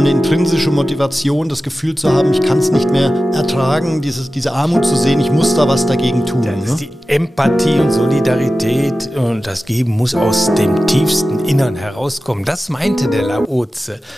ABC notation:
X:1
M:4/4
L:1/16
Q:"Swing 16ths" 1/4=89
K:F#
V:1 name="Grand piano"
[F,D=EG]4 z8 [F,DEF]4 | [F,A,EG]6 z6 [F,A,EG]4 | [F,A,EG]6 z6 [F,A,EA]2 [=F,=A,=E=G]2- | [=F,=A,=E=G]4 z8 [F,A,E=A]2 [=E,^G,D^F]2- |
[=E,G,DF]4 z8 [B,G] [CA] [DB] [B,G] |]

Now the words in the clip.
eine intrinsische Motivation, das Gefühl zu haben, ich kann es nicht mehr ertragen, dieses, diese Armut zu sehen, ich muss da was dagegen tun. Das ne? ist die Empathie und Solidarität und das Geben muss aus dem tiefsten Innern herauskommen. Das meinte der Laoze.